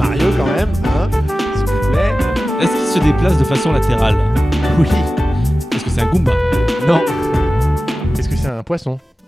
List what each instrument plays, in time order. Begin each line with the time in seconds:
Already playing: fretless electric bass B1, ambient pad G3 A3 D4 G4
0.03 hollow-body jazz guitar D4 F#4 G4 A4, kick, shaker
0.19 hollow-body jazz guitar D4 F#4 G4 A4, snare, shaker
0.32 shaker
0.46 hollow-body jazz guitar D4 F#4 G4 D5
0.58 fretless electric bass E1, kick, shaker
0.74 shaker
0.84 fretless electric bass G1, hollow-body jazz guitar B3 D4 F#4 A4, ambient pad B3, kick, shaker
1.12 fretless electric bass D2, flugelhorn A4, shaker
1.28 flugelhorn G4, shaker
1.39 snare, shaker
1.55 fretless electric bass G1
1.67 flugelhorn B4, shaker
1.82 fretless electric bass G1, shaker
1.94 flugelhorn D5, kick, shaker
2.10 flugelhorn C5
2.19 fretless electric bass B1, hollow-body jazz guitar B3 D4 F#4 B4, kick, shaker
2.36 flugelhorn B4, snare, shaker
2.48 flugelhorn A4, shaker
2.62 hollow-body jazz guitar B3 D4 F#4 B4, flugelhorn A4
2.73 hollow-body jazz guitar B3 D4 F#4 A4, shaker
2.91 shaker
3.00 fretless electric bass G1, hollow-body jazz guitar B3 D4 F#4 A4, flugelhorn G4, kick, shaker
3.28 fretless electric bass D2, flugelhorn A4, shaker
3.44 shaker
3.55 snare, shaker
3.71 fretless electric bass G1
3.83 shaker
3.98 fretless electric bass G1, shaker
4.10 kick, shaker
4.36 fretless electric bass D2, hollow-body jazz guitar B3 D4 F#4 A4, kick, shaker
4.52 snare, shaker
4.62 hollow-body jazz guitar B3 D4 F#4 D5, shaker
4.90 fretless electric bass D2, hollow-body jazz guitar B3 D4 F#4 A4, shaker
5.07 shaker
5.17 fretless electric bass E1, ambient pad D3 G3 A3 F#4, hollow-body jazz guitar D4 F#4 G4 A4, kick, shaker
5.45 fretless electric bass D2, shaker
5.61 shaker
5.72 snare, shaker
5.88 fretless electric bass E1
5.99 flugelhorn A4, shaker
6.15 fretless electric bass E1, shaker
6.26 flugelhorn B4, kick, shaker
6.52 fretless electric bass A1, hollow-body jazz guitar D4 F#4 G4 B4, kick, shaker
6.68 snare, shaker
6.80 flugelhorn B4, shaker
6.95 hollow-body jazz guitar D4 F#4 G4 B4
7.07 hollow-body jazz guitar D4 F#4 G4 A4, flugelhorn A4, shaker
7.23 shaker
7.34 fretless electric bass E1, hollow-body jazz guitar D4 F#4 G4 A4, kick, shaker
7.61 fretless electric bass D2, shaker
7.77 shaker
7.88 snare, shaker
8.04 fretless electric bass E1
8.15 kick, shaker
8.31 fretless electric bass E1, shaker
8.42 shaker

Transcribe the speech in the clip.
Mario quand même, hein S'il vous plaît. Est-ce qu'il se déplace de façon latérale Oui, Est-ce que c'est un Goomba non, Est-ce que c'est un poisson